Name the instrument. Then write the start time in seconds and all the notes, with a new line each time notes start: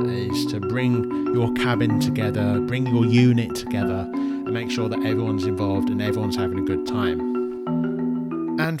marimba
Already playing: B2
0.00 F#4
0.30 D4
0.62 F#4
0.78 B3
0.94 F#4
1.11 D4
1.26 F#4
1.43 B3
1.59 F#4
1.74 D4
1.90 D3 B3
2.21 F#4
2.39 B3
2.54 F#4
2.86 B3
3.03 F#4
3.18 A3
3.50 F#4
3.67 B3
3.82 F#3 F#4
4.13 C#4
4.46 F#4
4.63 B3
4.78 F#4
4.95 C#4
5.10 F#4
5.27 C#4
5.42 F#4
5.59 D4
5.75 B3
6.06 F#4
6.23 B3
6.38 F#4
6.55 D4
6.70 F#4
6.87 B3
7.03 F#4
7.20 B3
7.35 F#4
7.67 E3 B3
7.84 G4
7.99 B3
8.31 E4
8.48 B3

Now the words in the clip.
is to bring your cabin together, bring your unit together, and make sure that everyone's involved and everyone's having a good time. And